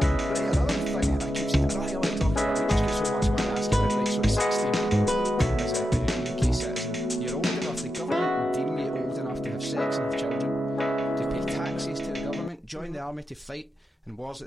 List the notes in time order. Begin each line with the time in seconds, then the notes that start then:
Already playing: C#3 G#3 B3 E4 B4 D#5 E5
0.00 C#2 C#4 G#4 B4 D#5 E5, kick, open hi-hat, cabasa
0.19 open hi-hat
0.35 cabasa
0.53 C#2, kick, cabasa
0.69 snare, open hi-hat, cabasa
0.86 open hi-hat
1.02 C#2, kick, cabasa
1.20 open hi-hat, cabasa
1.36 open hi-hat, cabasa
1.54 C#2, open hi-hat
1.70 cabasa
1.88 cabasa
2.03 snare, open hi-hat, cabasa
2.21 G#1, kick, open hi-hat
2.36 C#4 G#4 B4 D#5 E5, cabasa
2.56 cabasa
2.68 G#1 D#3 G#3 B3 F#4 G#4 B4 D#5, kick, open hi-hat, cabasa
2.73 F#5
2.88 open hi-hat
3.05 cabasa
3.22 G#1, kick, cabasa
3.38 snare, open hi-hat, cabasa
3.56 open hi-hat
3.72 G#1 B4, cabasa
3.90 open hi-hat, cabasa
4.06 open hi-hat, cabasa
4.23 G#1, open hi-hat
4.37 G#3 G#4 B4 D#5, cabasa
4.41 F#5
4.58 cabasa
4.74 snare, open hi-hat, cabasa
4.91 G#2, open hi-hat
5.07 B4, cabasa
5.25 cabasa
5.38 B1 E3 A3 B3 F#4 A4 C#5 E5, kick, open hi-hat, cabasa
5.59 open hi-hat
5.74 cabasa
5.92 B1, kick, open hi-hat, cabasa
6.08 snare, open hi-hat, cabasa
6.26 open hi-hat
6.42 B1, kick, cabasa
6.60 open hi-hat, cabasa
6.76 open hi-hat, cabasa
6.94 open hi-hat
7.10 cabasa
7.28 open hi-hat, cabasa
7.44 snare, open hi-hat, cabasa
7.62 snare, open hi-hat
7.77 cabasa
7.95 open hi-hat, cabasa
8.08 C#3 G#3 B3 C#4 E4 F#4 G#4 B4 D#5, open hi-hat
8.12 E5
8.28 open hi-hat
8.78 open hi-hat
8.96 open hi-hat
9.29 open hi-hat
9.45 open hi-hat
9.63 open hi-hat
9.77 C#4 G#4 B4 D#5
9.81 E5
10.13 open hi-hat
10.31 open hi-hat
10.78 C#4 G#4 B4 D#5, open hi-hat
10.82 E5
10.98 open hi-hat
11.48 open hi-hat
11.66 open hi-hat
12.00 open hi-hat
12.15 open hi-hat
12.33 open hi-hat